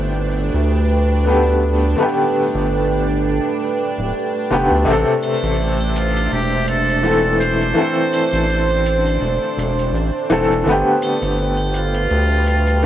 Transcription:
Already playing: G1 D3 A3 B3 D4 G4 B4
0.54 D2
1.24 D3 A3 B3
1.29 G4
1.96 D3 A3
2.00 B3 G4
2.54 G1
3.98 D1
4.50 F1 D3 A3 B3 G4
4.71 D2
4.85 A1 C3 A3 C5 E5, maracas
4.90 C4 A4
5.23 triangle, maracas
5.43 A1, maracas
5.60 maracas
5.81 triangle
5.96 F4, maracas
6.16 triangle, maracas
6.32 E1 G4, maracas
6.68 A4, maracas
6.88 maracas
7.03 E3 A3 C4 A4, maracas
7.40 C5, maracas
7.61 maracas
7.74 E3 A3 D4, maracas
7.79 C4 A4
8.13 triangle, maracas
8.33 A1, maracas
8.50 maracas
8.70 triangle
8.86 maracas
9.06 triangle, maracas
9.21 E1, maracas
9.57 E1, maracas
9.79 maracas
9.93 A1, maracas
10.30 E1 E3 A3 C4 A4, maracas
10.49 E1, maracas
10.64 G1 D3 A3 G4 B4, maracas
10.69 B3 G4
11.02 triangle, maracas
11.22 G1, maracas
11.38 maracas
11.57 triangle
11.74 F4, maracas
11.94 triangle, maracas
12.10 D2, maracas
12.47 maracas
12.67 maracas
12.82 D3, maracas

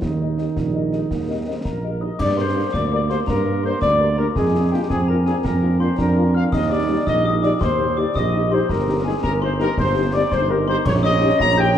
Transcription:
0.02 D#2 D#3 D#4, concert bass drum, snare
0.21 G4 A#4 D#5
0.38 G4 A#4 D#5, snare
0.57 A#1 G3, concert bass drum, snare
0.75 G4 A#4 D#5
0.93 G#3 G4 A#4 D#5, snare
1.11 D#2 A#3, concert bass drum, snare
1.28 G4 A#4 D#5
1.47 C4 G4 A#4 D#5
1.65 A#1 A#3 A#4 A#5, concert bass drum, snare
1.83 G4 A#4 D#5
2.01 D#4 G4 A#4 D#5 D#6
2.19 G2 A#3 D5 D6, concert bass drum, snare, crash
2.37 D4 G4 A#4 C5 C6
2.55 A#3 D4 G4 A#4
2.73 D2 D5 D6, concert bass drum, snare
2.92 D4 G4 A#4 D5 D6
3.10 A#3 D4 G4 A#4 C5 C6, snare
3.27 G2 A#4 A#5, concert bass drum, snare
3.46 D4 G4 A#4
3.63 A#3 D4 G4 A#4 C5 C6
3.81 D2 D5 D6, concert bass drum, snare
3.99 D4 G4 A#4
4.17 A#3 D4 G4 A#4 A#5
4.35 F2 G#3 G#4 G#5, concert bass drum, snare
4.54 A#3 D4 F4
4.72 A#3 D4 F4 G4 G5
4.89 F2 C4 G#4 G#5, concert bass drum, snare
5.08 A#3 D4 F4 A#4 A#5
5.26 A#3 D4 F4 G#4 G#5, snare
5.43 F2 A#3 A#4 A#5, concert bass drum, snare
5.62 A#3 D4 F4
5.80 A#3 D4 F4 C5 C6
5.98 F2 D4 A#4 A#5, concert bass drum, snare
6.16 A#3 D4 F4
6.34 A#3 D4 F4 F5 F6
6.52 D#2 D#4 D#5 D#6, concert bass drum, snare, crash
6.70 A#3 D#4 G4 D5 D6
6.88 G3 A#3 D#4 G4
7.07 A#1 D#5 D#6, concert bass drum, snare
7.24 A#3 D#4 G4 D#5 D#6
7.42 G3 A#3 D#4 G4 D5 D6, snare
7.61 D#2 G4 C5 C6, concert bass drum, snare
7.79 A#3 D#4 G4
7.97 G3 A#3 D#4 G4 D5 D6
8.15 A#1 D#5 D#6, concert bass drum, snare
8.33 A#3 D#4 G4
8.51 G3 A#3 D#4 G4 C5 C6
8.69 G1 A#4 A#5, concert bass drum, snare
8.87 A#3 D#4 G4
9.05 G3 A#3 D#4 G4 G#4 G#5
9.23 G1 A#4 A#5, concert bass drum, snare
9.41 A#3 D#4 G4 C5 C6
9.59 G3 A#3 D#4 G4 A#4 A#5, snare
9.77 G1 C5 C6, concert bass drum, snare
9.95 A#3 D#4 G4
10.13 G3 A#3 D#4 G4 D5 D6
10.31 G1 D#4 C5 C6, concert bass drum, snare
10.49 A#3 D#4 G4 A#4 A#5
10.67 G3 A#3 D#4 G4 C5 C6
10.85 A#1 C#4 C#5 C#6, concert bass drum, snare, crash
11.03 C#4 D#4 G4 D#5 D#6
11.21 G3 C#4 D#4 G4
11.39 A#1 A#5 A#6, concert bass drum, snare
11.58 C#4 D#4 G4 G5 G6

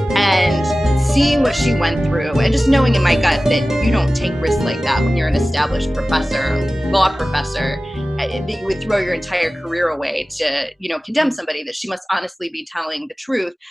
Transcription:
Already playing: G#4
0.07 G2 D#3 G3 C4 D#4 G#4 C5
0.32 D5
0.45 D#2 D#3 G3 C4 D#4 G#4 D#5
0.70 D#5
0.83 C2 D#3 G3 C4 D#4 G#4 C5
1.09 D5
1.20 G1 D3 F3 B3 D4 F4 G4
1.45 F5
1.57 G#1 D3 F3 B3 D4 G4
1.95 G1 D3 F3 B3 D4 G4
2.18 muted upright bass stroke
2.33 B1 D3 F3 B3 D4 G4 A4
2.59 A#4
2.70 C2 C3 G3 A#3 D4 D#4 G4
2.94 C5
3.07 G1 C3 G3 A#3 D#4 G4 D5
3.32 D#5
3.44 A#1 C3 G3 A#3 D#4 G4 D5
3.70 C5
3.81 C2 C3 G3 A#3 D#4 G4 A#4
4.08 F4
4.20 C#2 C#3 F3 A#3 D#4 F4 G4
4.47 G#4
4.57 F2 C#3 F3 A#3 F4 G4 A#4
4.83 C5
4.90 G4
4.94 C2 C3 G3 A#3 E4 F4 G4
5.31 E2 C3 G3 A#3 E4 G4
5.36 G#4
5.57 A#4
5.69 F1 F3 C4 D#4 G#4
5.95 C5
6.08 F3 C4 D#4 G#4 D5
6.31 C5
6.44 C2 F3 C4 D#4 G#4
6.61 A4
6.68 A#4
6.83 F3 C4 D#4 G#4
7.05 G4
7.18 G1 D3 F3 B3 D4 G4 B4
7.56 D3 F3 B3 D4 G4 G#4
7.94 D2 D3 F3 B3 D4 G4
8.31 D3 F3 B3 D4 F4 G4 G#4
8.53 A#4
8.68 F1 F3 C4 D#4 G#4
8.90 C5
9.06 F3 C4 D#4 G#4
9.43 C2 F3 C4 D#4 G#4 D5
9.66 D#5
9.81 F3 C4 D#4 G#4 C5
10.03 B4
10.14 D4 D#4
10.18 G1 D3 F3 B3 D4 G4
10.50 G#4
10.57 D3 F3 B3 D4 G4
10.93 D2 D3 F3 B3 D4 G4
11.32 D3 F3 B3 D4 D#4 G4
11.53 D4

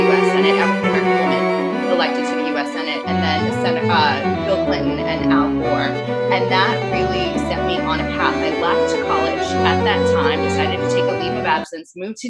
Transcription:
Already playing: F#3 G4
0.07 C#5 C#6
0.18 A#4 A#5
0.28 F#4 C#5 C#6
0.39 G3 G4 D5 B5
0.51 B4 D6
0.61 B4 D5 B5
0.73 B4 D6
0.83 F#3 A4 B4 B5
0.94 G4 D5 D6
1.04 F#4 B4 B5
1.16 D5 D6
1.26 E4 A#4 A#5
1.37 C#5 C#6
1.49 A#4 A#5
1.60 C#4 C#5 C#6
1.71 B3 C#4 D5 B5
1.83 B4 D6
1.94 D5 B5
2.06 B4 D6
2.17 D4 D5 B5
2.28 B4 D6
2.40 D5 B5
2.51 B4 D6
2.61 D5 B5
2.72 B4 D6
2.83 D5 B5
2.94 B4 D6
3.05 F#2 F#3 F#4
3.38 A2 A3 A4
3.49 B2 B3 B4
3.80 A2 A3 A4
3.91 G2 G3 G4
4.23 F#2 F#3 F#4
4.34 E2 E3 E4
4.66 D2 D3 D4
4.77 C#2 C#3 C#4
4.87 D2 D3 D4
4.98 E2 E3 E4
5.19 C#2 C#3 C#4
5.62 B2 B3 F#4 D5
5.85 B3 D5
5.94 A4
6.05 B2 B3 B4 D5
6.28 B3 D5
6.38 A#4
6.48 B2 B3 A4 D5
6.71 B3 D5
6.81 G4
6.90 D2 B3 F#4 D5
7.14 B3 D5
7.24 E4
7.34 D2 B3 D4 D5
7.45 E4
7.56 B3 F#4 D5
7.76 D2 B3 D4 D5
7.98 B3 D5
8.19 E2 E4 G4 C#5
8.31 C#4 E5
8.42 E4 C#5
8.52 C#4 A4 E5
8.61 E2 E4 B4 C#5
8.73 C#4 E5
8.83 E4 C#5
8.94 C#4 A4 E5
9.04 E2 E4 G4 C#5
9.16 C#4 E5
9.26 E4 C#5
9.37 C#4 F#4 E5
9.47 F#2 C#4 F#4 C#5
9.58 A#3 A#4
9.69 C#4 C#5
9.80 A#3 A#4
9.91 F#2 C#4 B4 C#5
10.02 A#3 A#4
10.12 C#4 C#5
10.22 A#3 A#4
10.33 F#2 C#4 G4 C#5
10.44 A#3 A#4
10.54 C#4 C#5
10.64 A#3 F#4 A#4
10.75 B2 D4 B4 D5
10.87 B3 B4
10.99 D4 D5
11.08 B3 G4 B4
11.20 E2 G3 F#4 G5
11.31 B3 E5
11.41 G3 G5
11.53 B3 E4 E5

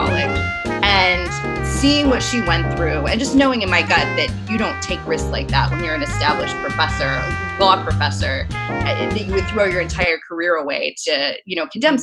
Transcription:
0.00 F5
0.05 G2, hi-hat pedal, ride
0.10 G#5
0.23 D#3 G#3 C#4 G4
0.27 F5
0.35 F2, ride
0.54 muted upright bass stroke
0.65 G#2 F3 A#3 D#4 G#4, hi-hat pedal, ride
0.69 D#4
0.84 F4, kick
0.95 F2, ride
1.14 kick
1.25 C#2 G#4, hi-hat pedal, ride
1.43 F3 A#3 D#4 G4, ride
1.56 C2 G4, ride
1.74 snare
1.86 G#1, hi-hat pedal, ride
2.04 G#3 C#4 G4 A#4, muted upright bass stroke, kick, crash
2.08 G4
2.17 A#1
2.46 C2, hi-hat pedal, ride
2.64 D#3 G#3 C#4 F4
2.76 C#2, ride
3.06 D#2, hi-hat pedal, ride
3.24 F3 A#3 D#4 A#4, snare
3.36 F2, ride
3.66 G2 G#4, hi-hat pedal, ride
3.77 snare
3.86 A#4, snare, ride
3.96 A#2 G3 C4 F4 G#4 C5, ride
4.27 G2, hi-hat pedal, ride
4.47 G4, ride
4.58 F2, ride
4.89 D#2, hi-hat pedal, ride
5.06 G#3 C#4 G4 A#4
5.18 C#2, ride
5.48 C2, hi-hat pedal, ride
5.54 D#4
5.68 F4, ride
5.79 A#1, ride
6.08 G#1, hi-hat pedal, ride
6.13 G#4
6.27 C4 F4 G4 G#4, muted upright bass stroke, snare, ride
6.39 F1 G4, ride
6.57 muted upright bass stroke
6.69 G#1, hi-hat pedal, ride
6.88 G4, kick, crash
6.99 C#2
7.19 kick
7.29 F2, hi-hat pedal, ride
7.49 ride
7.59 G#2 F3 A#3 D#4 G4, ride
7.89 G2, hi-hat pedal, ride
8.19 F2, snare, ride
8.39 kick
8.49 A#2, hi-hat pedal, ride
8.54 G#4
8.69 D#3 G#3 C#4 F4 A#4
8.79 G#2, ride
8.84 G#4
8.99 F3 A#3 D#4 G4
9.10 G2, hi-hat pedal, ride
9.29 F4, kick, crash
9.40 F2
9.70 D#2, hi-hat pedal, ride
9.89 kick, ride
10.00 C#2 G3 C4 F4 G#4, ride

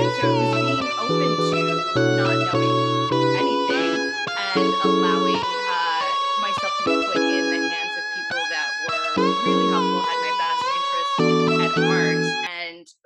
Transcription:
Already playing: B4
0.23 B2 D4 E4 F#4 A4 C#5
0.41 A4
0.53 E5
0.82 D5
1.09 E3 D4 F#4 G#4 B4
1.38 E3 D4 F#4 G#4 B4
1.53 E5
1.95 B2 D4 E4 F#4 A4 C#5 F#5
2.26 E5
2.53 B2 D4 E4 F#4 A4 C#5
3.11 C3 D4 E4 G4 B4
3.40 C#4 F4 G#4 B4
3.69 C#4 F4 G#4 B4 G#5
4.28 F5
4.55 F#3 C#4 E4 G#4 A4 C#5
4.84 F#3 C#4 E4 G#4 A4
5.35 A#4
5.43 B4
6.01 C#5
6.58 D5
6.86 C#4 E4 G#4 B4 E5
7.15 C#4 E4 G#4 B4 G#5
8.31 G#5
8.89 E5
9.17 F#3 C#4 E4 G#4 A#4 C#5
9.46 F#3 C#4 E4 G#4 A#4
9.82 B4
10.04 B4
10.61 C#5
11.19 E3 B3 D4 F#4 A4 D5
11.48 E5
11.76 E3 B3 D4 F#4 A4 G#5

